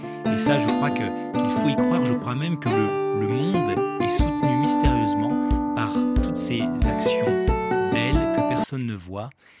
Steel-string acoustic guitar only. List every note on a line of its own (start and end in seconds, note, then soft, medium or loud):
0.00 0.21 G2 medium
0.00 1.97 D3 soft
0.00 0.46 F4 medium
0.24 0.86 G2 medium
0.24 0.48 A3 loud
0.46 0.68 D4 loud
0.67 1.33 B3 soft
0.67 1.34 F4 medium
0.91 1.52 G2 medium
1.34 1.59 B3 soft
1.34 1.57 D4 loud
1.56 2.17 G2 medium
1.56 1.78 A3 medium
1.78 2.14 B3 medium
1.99 6.82 D3 soft
2.21 2.83 G2 medium
2.65 3.30 D4 medium
2.65 3.54 G4 loud
2.88 3.49 G2 medium
3.30 4.20 D4 medium
3.54 4.15 G2 medium
3.54 3.76 F4 loud
3.76 3.98 G4 medium
4.00 4.19 F4 loud
4.20 4.81 G2 medium
4.20 4.42 D4 loud
4.43 6.39 D4 loud
4.63 5.28 B3 soft
4.86 5.47 G2 medium
5.30 5.94 B3 medium
5.53 6.13 G2 medium
5.95 6.80 B3 soft
6.17 6.59 F2 medium
6.60 6.83 E2 medium
6.83 7.44 D2 medium
6.83 7.25 F#3 medium
6.83 7.26 A3 medium
6.83 7.05 D4 medium
7.06 7.27 B4 loud
7.27 7.90 F#3 soft
7.27 7.48 F#4 medium
7.49 8.09 D2 medium
7.49 7.70 A4 loud
7.71 7.92 F#4 loud
7.91 8.56 F#3 medium
7.91 8.14 D4 medium
8.15 8.64 D2 medium
8.15 8.36 E4 medium
8.37 8.58 D4 medium
8.57 8.64 F#3 medium
8.57 8.64 A3 medium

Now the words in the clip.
Et ça, je crois que qu'il faut y croire. Je crois même que le, le monde est soutenu mystérieusement par toutes ces actions belles que personne ne voit